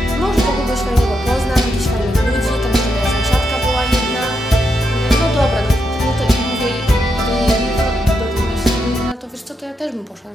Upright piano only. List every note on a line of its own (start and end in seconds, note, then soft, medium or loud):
0.00 0.37 G4 medium
0.08 1.27 E5 medium
0.38 1.56 G3 loud
0.68 1.86 F#5 medium
0.97 1.55 G4 medium
1.27 2.16 G5 medium
1.56 2.15 G4 medium
1.86 2.15 E5 medium
2.15 2.73 A4 loud
2.45 3.63 C5 medium
2.75 3.32 A4 loud
3.04 4.23 G5 medium
3.33 3.91 A4 medium
3.63 4.81 A5 medium
3.93 4.50 A4 medium
4.21 4.80 C5 medium
4.52 5.09 A4 medium
4.82 6.00 C5 medium
5.11 5.69 A4 loud
5.41 6.59 G5 medium
5.70 6.28 A4 medium
6.00 6.89 A5 medium
6.29 6.89 A4 medium
6.59 6.89 C5 medium
7.18 8.36 E5 medium
7.47 8.66 G4 medium
7.77 8.96 F#5 medium
8.07 9.12 G3 medium
8.36 9.12 B5 medium
8.66 9.12 E4 medium
8.96 9.12 E5 medium